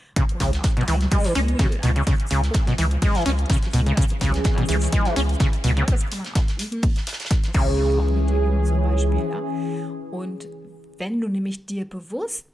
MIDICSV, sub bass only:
0, 0, Header, 1, 2, 480
1, 0, Start_track
1, 0, Key_signature, 4, "minor"
1, 0, Tempo, 476190
1, 165, Time_signature, 4, 2, 24, 8
1, 12047, End_track
2, 0, Start_track
2, 0, Title_t, "Sub bass"
2, 0, Program_c, 0, 38
2, 405, Note_on_c, 0, 37, 92
2, 591, Note_off_c, 0, 37, 0
2, 885, Note_on_c, 0, 37, 103
2, 1071, Note_off_c, 0, 37, 0
2, 1365, Note_on_c, 0, 37, 90
2, 1551, Note_off_c, 0, 37, 0
2, 1845, Note_on_c, 0, 37, 97
2, 2031, Note_off_c, 0, 37, 0
2, 2325, Note_on_c, 0, 37, 91
2, 2511, Note_off_c, 0, 37, 0
2, 2805, Note_on_c, 0, 37, 106
2, 2991, Note_off_c, 0, 37, 0
2, 3285, Note_on_c, 0, 37, 89
2, 3471, Note_off_c, 0, 37, 0
2, 3765, Note_on_c, 0, 37, 99
2, 3951, Note_off_c, 0, 37, 0
2, 4245, Note_on_c, 0, 37, 90
2, 4431, Note_off_c, 0, 37, 0
2, 4724, Note_on_c, 0, 37, 105
2, 4911, Note_off_c, 0, 37, 0
2, 5204, Note_on_c, 0, 37, 92
2, 5391, Note_off_c, 0, 37, 0
2, 5684, Note_on_c, 0, 37, 102
2, 5870, Note_off_c, 0, 37, 0
2, 7605, Note_on_c, 0, 37, 94
2, 9245, Note_off_c, 0, 37, 0
2, 12047, End_track
0, 0, End_of_file